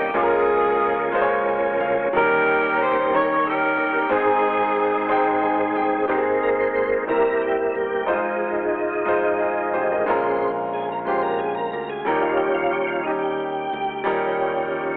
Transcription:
0.00 0.13 C2 medium
0.00 0.17 D#3 medium
0.00 0.18 G3 medium
0.00 0.11 A#3 medium
0.00 0.11 C#4 medium
0.00 0.15 C#4 medium
0.00 0.11 D#4 medium
0.00 0.18 D#4 medium
0.00 0.16 F4 medium
0.00 0.14 G4 medium
0.00 0.15 G4 medium
0.00 0.17 A4 medium
0.00 0.17 A#4 medium
0.14 1.76 C#2 medium
0.14 1.10 C#3 medium
0.14 2.08 F3 medium
0.14 0.80 G#3 medium
0.14 2.08 A#3 medium
0.14 0.81 C#4 medium
0.14 2.09 C#4 medium
0.14 1.43 F4 medium
0.14 0.81 F4 medium
0.14 1.43 G#4 medium
0.14 2.09 G#4 medium
0.14 0.22 G#4 medium
0.23 0.85 A#4 medium
1.12 1.79 G#3 medium
1.12 1.79 C#4 medium
1.12 1.80 F4 medium
1.12 1.21 C5 medium
1.22 1.84 C#5 medium
1.47 1.78 G#5 medium
1.80 2.10 D2 medium
1.80 2.11 F5 medium
2.13 3.74 D#2 medium
2.13 4.07 D#3 medium
2.13 3.09 D#3 medium
2.13 2.19 F#3 medium
2.13 4.07 A#3 medium
2.13 4.08 C#4 medium
2.13 2.80 C#4 medium
2.13 3.10 C#4 medium
2.13 2.80 D#4 medium
2.13 2.20 F#4 medium
2.13 3.09 G4 medium
2.13 2.81 A#4 medium
2.18 2.82 G3 medium
2.18 4.10 G4 medium
2.18 2.77 A#4 loud
2.83 3.12 C5 loud
3.11 3.77 G3 medium
3.11 3.78 C#4 medium
3.11 3.79 D#4 medium
3.11 3.79 A#4 medium
3.11 3.46 C#5 loud
3.48 4.08 C#4 medium
3.48 4.08 G4 medium
3.48 4.08 A#4 loud
3.77 4.08 G1 medium
4.09 5.71 G#1 loud
4.09 5.06 G#2 medium
4.09 6.05 D#3 medium
4.09 4.76 G#3 medium
4.09 6.06 G#3 medium
4.09 4.77 C4 medium
4.09 6.06 C4 medium
4.09 4.77 D#4 medium
4.09 6.05 G#4 medium
4.09 4.77 G#4 medium
4.14 5.41 C4 medium
4.14 5.41 D#4 medium
4.14 5.45 G#4 medium
5.09 5.75 G#3 medium
5.09 5.76 C4 medium
5.09 5.76 D#4 medium
5.09 5.75 G5 medium
5.43 5.74 G#5 medium
5.75 6.06 G1 medium
5.75 6.07 G5 medium
6.08 7.04 G#1 medium
6.08 7.05 G#2 medium
6.08 7.04 G#3 soft
6.08 7.05 A#3 soft
6.08 6.75 C4 medium
6.08 7.05 C4 medium
6.08 6.76 D#4 medium
6.08 6.10 G4 medium
6.08 6.17 G4 medium
6.18 6.80 G#4 medium
6.43 6.50 A#4 medium
6.60 6.68 C5 medium
6.75 6.90 C5 medium
7.07 7.71 C2 medium
7.07 8.04 C3 medium
7.07 7.74 G3 medium
7.07 8.04 G3 soft
7.07 8.05 A#3 soft
7.07 7.74 C4 medium
7.07 7.57 E4 medium
7.07 7.75 E4 medium
7.07 7.43 A#4 medium
7.07 7.76 A#4 medium
7.42 7.57 G4 medium
7.59 7.76 E4 medium
7.75 8.05 G1 medium
7.75 8.10 G4 medium
8.05 9.70 G#1 medium
8.05 9.03 G#2 medium
8.05 8.13 G3 medium
8.05 8.73 D#4 medium
8.05 8.74 F4 medium
8.05 8.74 C5 medium
8.10 10.04 F3 soft
8.10 10.05 G#3 soft
8.10 8.76 G#3 medium
8.10 10.04 D#4 medium
9.05 9.73 G#3 medium
9.05 9.40 D#4 medium
9.05 9.41 F4 medium
9.05 9.41 C5 medium
9.40 9.73 D#4 soft
9.40 9.72 G#4 medium
9.74 10.05 A1 medium
9.74 9.90 G4 medium
9.74 9.90 C5 medium
9.92 10.08 A#4 soft
9.92 10.23 D#5 medium
10.05 11.70 A#1 medium
10.05 11.04 A#2 medium
10.05 10.51 C#3 soft
10.05 10.51 G#3 soft
10.05 10.73 G#3 medium
10.05 10.74 C#4 medium
10.05 10.74 F4 medium
10.05 10.52 C5 medium
10.10 10.75 A#4 medium
10.74 10.89 G#4 medium
10.92 10.99 A#4 medium
11.05 11.73 G#3 medium
11.05 11.73 C#4 medium
11.05 11.74 F4 medium
11.05 11.74 G4 medium
11.05 11.23 C5 medium
11.23 11.40 A#4 medium
11.39 11.55 G#4 medium
11.55 11.71 A#4 medium
11.72 12.04 D2 medium
11.72 11.90 A#4 medium
11.90 12.07 G#4 medium
12.05 13.69 D#2 medium
12.05 13.03 D#3 medium
12.05 13.04 F3 soft
12.05 12.73 G3 medium
12.05 12.73 C#4 medium
12.05 12.74 D#4 medium
12.05 12.24 G4 medium
12.05 12.74 A#4 medium
12.09 13.04 G3 soft
12.09 13.04 C#4 medium
12.22 12.40 F4 medium
12.37 12.56 G4 medium
12.54 12.73 F4 medium
12.71 12.90 G4 medium
12.87 13.06 F4 medium
13.03 13.72 G3 medium
13.03 13.73 C#4 medium
13.03 13.12 D#4 medium
13.07 13.74 D#4 medium
13.07 13.74 G4 medium
13.19 14.84 G4 medium
13.73 14.04 D2 medium
14.04 14.96 D#2 medium
14.04 14.96 D#3 medium
14.04 14.96 F3 soft
14.04 14.72 G3 medium
14.04 14.96 G3 soft
14.04 14.73 C#4 medium
14.04 14.96 C#4 medium
14.04 14.73 D#4 medium
14.04 14.74 A#4 medium

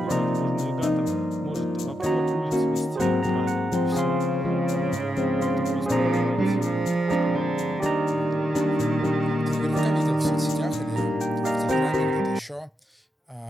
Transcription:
0.00 0.12 G4 medium
0.00 0.11 D#5 soft
0.00 0.12 F5 soft
0.00 0.12 G5 medium
0.00 0.12 B5 medium
0.06 1.04 C3 medium
0.06 0.58 F3 medium
0.06 1.97 F4 medium
0.06 1.98 C5 medium
0.06 1.99 D5 soft
0.06 shaker medium
0.11 0.58 A#3 medium
0.11 0.58 D#4 medium
0.11 2.00 D#5 medium
0.11 2.00 A#5 medium
0.35 shaker soft
0.58 shaker medium
0.82 1.51 F3 medium
0.82 1.51 A#3 medium
0.82 1.51 D#4 medium
0.82 shaker medium
1.07 2.01 G2 medium
1.07 shaker medium
1.31 shaker soft
1.55 1.87 F3 medium
1.55 1.88 A#3 soft
1.55 1.88 D#4 medium
1.55 shaker soft
1.79 shaker medium
2.00 2.97 D#3 medium
2.00 2.34 A#3 soft
2.00 2.34 C#4 medium
2.00 2.96 F#4 medium
2.00 2.97 C#5 medium
2.00 shaker medium
2.04 2.35 F#4 medium
2.04 2.98 D#5 medium
2.04 2.99 A#5 medium
2.28 shaker soft
2.51 2.84 A#3 medium
2.51 2.84 C#4 medium
2.51 2.84 F#4 medium
2.51 shaker medium
2.76 shaker medium
2.96 3.94 G#2 medium
2.96 3.20 F#3 medium
2.96 3.91 G#4 medium
2.96 3.93 C5 medium
3.00 3.20 A#3 medium
3.00 3.20 C4 medium
3.00 3.46 F#5 soft
3.00 3.21 A#5 medium
3.00 shaker medium
3.23 3.69 F#3 medium
3.23 3.69 A#3 medium
3.23 3.69 C4 medium
3.23 3.46 A#5 soft
3.23 shaker soft
3.47 3.92 F#5 medium
3.47 shaker medium
3.72 4.44 F3 medium
3.72 4.44 G#3 medium
3.72 4.44 C4 medium
3.72 shaker medium
3.92 5.85 C#3 medium
3.92 4.90 C#3 medium
3.92 5.37 C#4 medium
3.92 5.36 G#4 medium
3.92 shaker medium
3.97 5.39 F5 soft
3.97 5.40 C6 medium
4.20 shaker soft
4.45 4.93 F3 medium
4.45 4.93 G#3 medium
4.45 4.93 C4 medium
4.69 shaker medium
4.92 5.87 G#2 medium
4.92 shaker medium
5.16 5.86 F3 medium
5.16 5.86 G#3 medium
5.16 5.86 C4 medium
5.16 shaker soft
5.39 5.89 C#4 soft
5.39 5.85 G#4 soft
5.39 5.90 F5 soft
5.39 5.90 C6 soft
5.39 shaker medium
5.66 shaker medium
5.86 6.84 A#2 medium
5.86 6.34 F3 loud
5.86 7.06 G#4 medium
5.86 7.07 C5 medium
5.86 7.08 D5 soft
5.86 shaker medium
5.90 6.34 G#3 medium
5.90 6.35 C4 medium
5.90 6.35 D4 medium
5.90 7.09 A#5 medium
6.13 shaker soft
6.38 6.61 G3 loud
6.38 6.86 G#3 medium
6.38 6.86 C4 medium
6.38 6.86 D4 medium
6.62 7.36 F3 loud
6.62 shaker medium
6.86 7.80 F3 medium
6.86 shaker medium
7.08 7.79 G#3 medium
7.08 7.79 C4 medium
7.08 7.79 D4 medium
7.08 7.82 G#4 soft
7.08 7.82 C5 soft
7.08 7.81 D5 soft
7.08 7.83 A#5 soft
7.08 shaker soft
7.34 7.84 D3 medium
7.58 shaker medium
7.80 8.77 D#3 medium
7.80 11.45 D#3 medium
7.80 8.51 G3 soft
7.80 8.51 A#3 soft
7.80 8.51 D4 medium
7.80 9.71 G4 medium
7.80 9.72 D5 medium
7.80 shaker medium
7.84 9.73 D#4 medium
7.84 9.74 A#5 medium
8.07 shaker soft
8.55 9.00 G3 medium
8.55 9.00 A#3 medium
8.55 9.00 D4 medium
8.55 shaker medium
8.79 9.74 A#2 medium
8.79 shaker medium
9.03 9.72 G3 medium
9.03 9.72 A#3 medium
9.03 9.72 D4 medium
9.03 shaker soft
9.52 shaker medium
9.73 10.70 D#3 medium
9.73 10.07 G3 soft
9.73 10.07 A#3 medium
9.73 10.08 D4 medium
9.73 11.42 D#4 medium
9.73 11.40 G4 medium
9.73 11.41 D5 medium
9.73 shaker medium
9.79 10.95 A#5 medium
10.01 shaker soft
10.24 10.93 G3 medium
10.24 10.93 A#3 medium
10.24 10.93 D4 medium
10.49 shaker medium
10.73 11.67 A#2 medium
10.73 shaker medium
10.96 11.66 G3 medium
10.96 11.66 A#3 medium
10.96 11.66 D4 medium
10.96 11.19 A#5 soft
10.96 shaker soft
11.21 11.43 G5 medium
11.21 shaker medium
11.44 11.69 G4 soft
11.44 11.69 D5 soft
11.44 11.69 D#5 soft
11.44 11.68 F5 medium
11.44 11.70 A#5 soft
11.44 shaker medium
11.69 12.21 D#3 medium
11.69 11.84 C4 medium
11.69 11.84 G4 medium
11.69 11.84 A#4 medium
11.69 12.39 C5 medium
11.69 12.39 G5 medium
11.69 12.39 A#5 medium
11.69 shaker medium
11.93 12.39 C4 medium
11.93 12.39 G4 medium
11.93 12.39 A#4 medium
11.93 shaker soft
12.19 12.39 G3 medium

